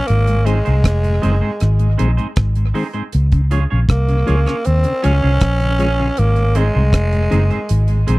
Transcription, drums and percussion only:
0.08 closed hi-hat medium
0.27 closed hi-hat soft
0.46 closed hi-hat medium
0.66 closed hi-hat soft
0.84 kick medium
0.84 cross-stick loud
0.84 closed hi-hat medium
1.04 closed hi-hat soft
1.23 closed hi-hat medium
1.60 cross-stick medium
1.60 closed hi-hat medium
1.79 closed hi-hat soft
1.99 closed hi-hat medium
2.18 closed hi-hat soft
2.36 kick loud
2.36 cross-stick loud
2.36 closed hi-hat medium
2.55 closed hi-hat soft
2.75 open hi-hat soft
2.94 closed hi-hat soft
3.12 closed hi-hat medium
3.32 kick medium
3.32 closed hi-hat soft
3.51 closed hi-hat medium
3.89 kick loud
3.89 cross-stick loud
3.89 closed hi-hat medium
4.08 closed hi-hat soft
4.28 closed hi-hat medium
4.46 cross-stick medium
4.46 closed hi-hat soft
4.65 closed hi-hat medium
4.84 closed hi-hat soft
5.04 closed hi-hat medium
5.41 kick loud
5.41 cross-stick loud
5.41 closed hi-hat medium
5.60 closed hi-hat soft
5.79 closed hi-hat medium
6.17 closed hi-hat medium
6.36 closed hi-hat soft
6.55 closed hi-hat medium
6.93 kick loud
6.93 cross-stick loud
6.93 closed hi-hat medium
7.13 closed hi-hat soft
7.32 closed hi-hat medium
7.50 closed hi-hat soft
7.69 closed hi-hat medium
7.88 closed hi-hat soft
8.08 closed hi-hat medium

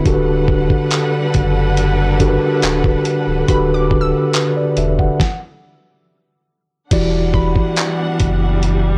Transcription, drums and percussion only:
0.06 kick loud
0.06 closed hi-hat medium
0.48 kick medium
0.70 kick loud
0.91 clap loud
0.91 closed hi-hat medium
1.34 kick loud
1.34 closed hi-hat medium
1.77 closed hi-hat medium
2.20 kick medium
2.20 closed hi-hat medium
2.62 clap loud
2.62 closed hi-hat medium
2.84 kick loud
3.05 closed hi-hat medium
3.48 kick loud
3.48 closed hi-hat medium
3.91 kick medium
4.33 clap loud
4.33 closed hi-hat medium
4.77 closed hi-hat medium
4.99 kick medium
5.20 kick loud
5.20 snare medium
6.91 kick loud
6.91 closed hi-hat medium
6.91 crash loud
7.34 kick medium
7.56 kick loud
7.76 clap loud
7.76 closed hi-hat medium
8.20 kick loud
8.20 closed hi-hat medium
8.63 closed hi-hat medium

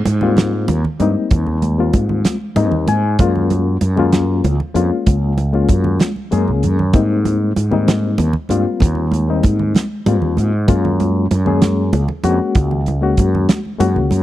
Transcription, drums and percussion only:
0.05 closed hi-hat medium
0.05 muted conga medium
0.21 low conga medium
0.37 snare loud
0.37 closed hi-hat medium
0.37 high conga medium
0.37 low conga soft
0.68 closed hi-hat medium
0.68 muted conga medium
0.85 low conga medium
1.00 closed hi-hat medium
1.00 high conga medium
1.31 kick loud
1.31 closed hi-hat medium
1.31 muted conga medium
1.47 low conga medium
1.62 closed hi-hat medium
1.62 high conga medium
1.93 kick medium
1.93 closed hi-hat medium
1.93 muted conga medium
2.09 low conga medium
2.25 snare loud
2.25 closed hi-hat medium
2.25 high conga loud
2.25 low conga soft
2.56 closed hi-hat medium
2.56 muted conga loud
2.72 low conga medium
2.88 closed hi-hat medium
2.88 high conga medium
3.19 kick loud
3.19 closed hi-hat medium
3.19 muted conga loud
3.36 low conga medium
3.50 closed hi-hat medium
3.50 high conga medium
3.81 closed hi-hat medium
3.81 muted conga medium
3.97 low conga medium
4.13 snare loud
4.13 closed hi-hat medium
4.13 high conga medium
4.13 low conga soft
4.44 closed hi-hat medium
4.44 muted conga medium
4.60 low conga medium
4.76 closed hi-hat medium
4.76 high conga medium
5.07 kick medium
5.07 closed hi-hat medium
5.07 muted conga medium
5.07 low conga soft
5.38 closed hi-hat medium
5.38 high conga medium
5.54 low conga soft
5.69 kick medium
5.69 closed hi-hat medium
5.69 muted conga medium
5.69 low conga soft
5.84 low conga medium
6.00 snare loud
6.00 closed hi-hat medium
6.00 high conga medium
6.16 high conga soft
6.32 closed hi-hat medium
6.32 high conga medium
6.48 high conga medium
6.63 closed hi-hat medium
6.63 low conga medium
6.79 low conga medium
6.93 kick loud
6.93 closed hi-hat medium
6.93 muted conga medium
7.25 closed hi-hat soft
7.25 high conga loud
7.56 closed hi-hat medium
7.56 muted conga medium
7.72 low conga medium
7.88 snare loud
7.88 closed hi-hat medium
7.88 high conga medium
7.88 low conga soft
8.18 closed hi-hat medium
8.18 muted conga medium
8.33 low conga medium
8.49 closed hi-hat medium
8.49 high conga medium
8.80 kick medium
8.80 closed hi-hat medium
8.80 muted conga medium
8.95 low conga medium
9.11 closed hi-hat medium
9.11 high conga medium
9.43 kick medium
9.43 closed hi-hat medium
9.43 muted conga medium
9.59 low conga medium
9.75 snare loud
9.75 closed hi-hat medium
9.75 high conga medium
9.75 low conga soft
10.06 closed hi-hat medium
10.06 muted conga medium
10.22 low conga medium
10.37 closed hi-hat medium
10.37 high conga medium
10.68 kick medium
10.68 closed hi-hat medium
10.68 muted conga medium
10.85 low conga medium
11.00 closed hi-hat medium
11.00 high conga loud
11.31 closed hi-hat medium
11.31 muted conga medium
11.46 low conga medium
11.62 snare loud
11.62 closed hi-hat medium
11.62 high conga medium
11.62 low conga soft
11.93 closed hi-hat medium
11.93 muted conga loud
12.08 low conga medium
12.24 closed hi-hat medium
12.24 high conga medium
12.55 kick medium
12.55 closed hi-hat medium
12.55 muted conga medium
12.71 low conga medium
12.86 closed hi-hat medium
12.86 high conga medium
12.86 low conga soft
13.17 kick medium
13.17 closed hi-hat medium
13.17 muted conga medium
13.35 low conga medium
13.49 snare loud
13.49 closed hi-hat medium
13.49 high conga loud
13.65 low conga soft
13.80 closed hi-hat medium
13.80 muted conga medium
13.80 low conga soft
13.96 low conga medium
14.11 closed hi-hat medium
14.11 high conga medium

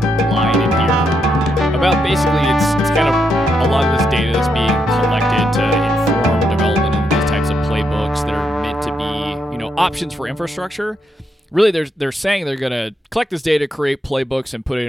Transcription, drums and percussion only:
0.02 cowbell medium
0.02 high conga medium
0.19 cowbell loud
0.19 high conga medium
0.19 low agogo loud
0.19 claves medium
0.31 high conga loud
0.36 low agogo medium
0.43 high conga medium
0.54 cowbell medium
0.54 high conga medium
0.54 high timbale loud
0.66 high conga loud
0.71 cowbell medium
0.71 low agogo loud
0.71 claves medium
0.77 low conga loud
0.88 cowbell medium
0.88 low conga loud
0.88 low agogo medium
1.00 low conga medium
1.06 cowbell medium
1.06 low timbale medium
1.12 low conga medium
1.23 cowbell medium
1.23 low timbale medium
1.23 low agogo loud
1.23 claves medium
1.35 low conga loud
1.41 low timbale medium
1.41 low agogo medium
1.46 low conga medium
1.57 cowbell loud
1.57 low agogo medium
1.75 high conga soft
1.92 cowbell medium
1.92 high conga loud
1.92 low agogo loud
1.92 claves medium
2.10 high conga soft
2.26 cowbell loud
2.26 high conga soft
2.26 low agogo loud
2.44 high conga soft
2.44 low agogo loud
2.44 claves medium
2.61 cowbell medium
2.61 high conga medium
2.78 cowbell medium
2.78 high conga medium
2.95 cowbell loud
2.95 high conga soft
2.95 low agogo loud
2.95 claves medium
3.13 high conga soft
3.13 low agogo medium
3.30 cowbell medium
3.30 high conga medium
3.47 cowbell medium
3.47 high conga soft
3.47 low conga medium
3.47 low agogo loud
3.47 claves medium
3.64 cowbell loud
3.64 high conga soft
3.64 low conga medium
3.64 low agogo medium
3.82 cowbell medium
3.82 high conga soft
3.99 cowbell medium
3.99 high conga medium
3.99 low timbale medium
3.99 low agogo loud
3.99 claves medium
4.16 high conga medium
4.16 low agogo medium
4.34 cowbell loud
4.34 high conga soft
4.34 low agogo medium
4.52 high conga soft
4.68 cowbell medium
4.68 high conga loud
4.68 low agogo loud
4.68 claves medium
4.86 high conga soft
5.03 cowbell loud
5.03 high conga soft
5.03 low agogo loud
5.20 high conga soft
5.20 low agogo loud
5.20 claves medium
5.38 cowbell medium
5.38 high conga medium
5.38 low timbale medium
5.55 cowbell medium
5.55 high conga medium
5.72 cowbell loud
5.72 high conga soft
5.72 high timbale medium
5.72 low agogo loud
5.72 claves medium
5.89 high conga soft
5.89 low agogo medium
6.07 cowbell medium
6.07 high conga medium
6.07 high timbale loud
6.24 cowbell medium
6.24 high conga soft
6.24 low conga medium
6.24 low timbale loud
6.24 low agogo loud
6.24 claves medium
6.41 cowbell loud
6.41 high conga soft
6.41 low conga medium
6.41 low timbale loud
6.41 low agogo medium
6.59 cowbell medium
6.59 high conga soft
6.59 low timbale medium
6.76 cowbell medium
6.76 high conga medium
6.76 low agogo loud
6.76 claves medium
6.93 high conga medium
6.93 low timbale medium
6.93 low agogo medium
7.11 low bongo loud
7.11 low conga loud
7.11 low timbale loud
7.11 claves medium

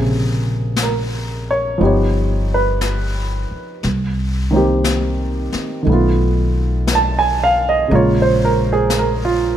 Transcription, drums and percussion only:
0.76 brush sweep soft
0.76 snare soft
0.76 hi-hat pedal medium
1.78 brush sweep soft
2.81 brush sweep soft
2.81 snare soft
2.81 hi-hat pedal medium
3.83 brush sweep soft
3.83 snare soft
4.84 brush sweep soft
4.84 snare soft
4.84 hi-hat pedal medium
5.52 snare soft
5.86 brush sweep soft
6.87 brush sweep soft
6.87 snare soft
6.87 hi-hat pedal medium
7.89 brush sweep soft
8.90 brush sweep soft
8.90 snare soft
8.90 hi-hat pedal medium

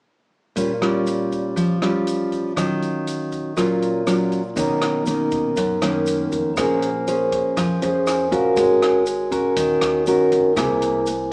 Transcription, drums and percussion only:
0.56 kick soft
0.56 closed hi-hat soft
0.56 shaker medium
0.82 cross-stick medium
0.82 closed hi-hat soft
0.82 shaker soft
1.07 closed hi-hat soft
1.07 shaker soft
1.32 kick soft
1.32 closed hi-hat soft
1.32 shaker soft
1.57 kick soft
1.57 closed hi-hat soft
1.57 shaker soft
1.82 cross-stick medium
1.82 closed hi-hat soft
1.82 shaker soft
2.07 closed hi-hat soft
2.07 shaker medium
2.32 kick soft
2.32 closed hi-hat soft
2.32 shaker soft
2.57 kick medium
2.57 cross-stick medium
2.57 closed hi-hat soft
2.57 shaker medium
2.82 closed hi-hat soft
2.82 shaker soft
3.07 closed hi-hat soft
3.07 shaker soft
3.32 kick soft
3.32 closed hi-hat soft
3.32 shaker soft
3.57 kick soft
3.57 cross-stick medium
3.57 closed hi-hat soft
3.57 shaker medium
3.82 closed hi-hat soft
3.82 shaker soft
4.07 cross-stick soft
4.07 closed hi-hat soft
4.07 shaker medium
4.32 kick soft
4.32 closed hi-hat soft
4.32 shaker soft
4.57 kick medium
4.57 closed hi-hat medium
4.57 shaker medium
4.82 cross-stick medium
4.82 closed hi-hat soft
4.82 shaker soft
5.06 closed hi-hat soft
5.06 shaker medium
5.31 kick medium
5.31 closed hi-hat soft
5.31 shaker soft
5.56 kick medium
5.56 closed hi-hat medium
5.56 shaker soft
5.81 cross-stick medium
5.81 closed hi-hat soft
5.81 shaker soft
6.06 closed hi-hat soft
6.06 shaker medium
6.32 closed hi-hat soft
6.32 shaker soft
6.57 kick medium
6.57 cross-stick medium
6.57 closed hi-hat medium
6.57 shaker medium
6.82 closed hi-hat soft
6.82 shaker soft
7.07 closed hi-hat soft
7.07 shaker medium
7.32 kick medium
7.32 closed hi-hat soft
7.32 shaker soft
7.57 kick medium
7.57 cross-stick medium
7.57 closed hi-hat soft
7.57 shaker medium
7.82 closed hi-hat soft
7.82 shaker soft
8.07 cross-stick medium
8.07 closed hi-hat soft
8.07 shaker medium
8.32 kick soft
8.32 closed hi-hat soft
8.32 shaker soft
8.57 kick medium
8.57 closed hi-hat medium
8.57 shaker medium
8.82 cross-stick medium
8.82 closed hi-hat soft
8.82 shaker soft
9.06 closed hi-hat soft
9.06 shaker medium
9.32 kick medium
9.32 closed hi-hat soft
9.32 shaker soft
9.56 kick medium
9.56 closed hi-hat medium
9.56 shaker medium
9.81 cross-stick medium
9.81 closed hi-hat soft
9.81 shaker soft
10.07 closed hi-hat soft
10.07 shaker medium
10.32 closed hi-hat soft
10.32 shaker soft
10.57 kick medium
10.57 cross-stick medium
10.57 closed hi-hat medium
10.57 shaker medium
10.82 closed hi-hat soft
10.82 shaker soft
11.06 closed hi-hat soft
11.06 shaker medium

